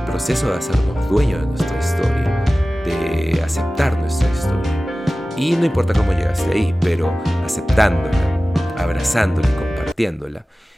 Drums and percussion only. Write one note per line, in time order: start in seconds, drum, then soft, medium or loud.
0.30 snare medium
0.30 closed hi-hat medium
0.72 kick loud
0.72 closed hi-hat loud
1.17 kick medium
1.17 closed hi-hat medium
1.59 snare loud
1.59 closed hi-hat medium
1.83 closed hi-hat medium
2.03 closed hi-hat medium
2.03 high tom medium
2.26 mid tom medium
2.46 kick loud
2.46 closed hi-hat medium
2.90 closed hi-hat medium
3.33 snare loud
3.33 closed hi-hat loud
3.77 closed hi-hat medium
4.21 kick loud
4.21 closed hi-hat medium
4.64 closed hi-hat medium
5.07 snare loud
5.07 closed hi-hat loud
5.31 closed hi-hat medium
5.51 closed hi-hat medium
5.94 kick loud
5.94 closed hi-hat medium
6.38 closed hi-hat medium
6.82 snare loud
6.82 closed hi-hat medium
7.25 snare medium
7.25 closed hi-hat medium
7.68 kick loud
7.68 closed hi-hat medium
8.13 kick medium
8.13 closed hi-hat medium
8.56 snare loud
8.56 closed hi-hat loud
8.78 closed hi-hat medium
9.00 closed hi-hat medium
9.43 kick loud
9.43 closed hi-hat medium
9.87 closed hi-hat medium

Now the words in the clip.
proceso de hacernos dueño de nuestra historia, de aceptar nuestra historia, y no importa cómo llegaste ahí, pero aceptándola, abrazándola y compartiéndola.